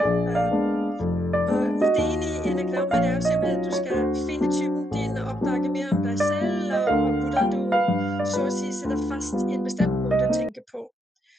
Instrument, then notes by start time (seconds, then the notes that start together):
grand piano
0.00 G#4 D5
0.05 A#1
0.35 D5 F5
0.51 G#3 A#3 B3 D4
0.99 F1 F2
1.33 D5
1.47 G#3 A#3 B3 D4
1.81 F#4 D#5
1.98 D#2
2.45 F#3 C#4 D#4 F4
2.77 C#5
2.91 A#1 A#2 C#5 F5
3.25 D#5
3.42 F#3 C#4 D#4 F4
3.72 C#5
3.90 F#4 C5
3.94 D2
4.40 F#3 C4 D4
4.91 A1
5.41 F#3 C4 D4
5.92 G2
6.20 D5
6.41 G3 A#3 F4
6.73 D#5
6.87 D2 D3 A#4 F5
7.37 G3 G5
7.41 A#3 F4
7.72 B4 F5
7.88 G2
8.19 D5
8.33 G3 B3 F4 B4
8.84 D2
9.32 G3 B3 F4
9.80 C2 C3
10.11 D#5
10.29 A#3 C4 D#4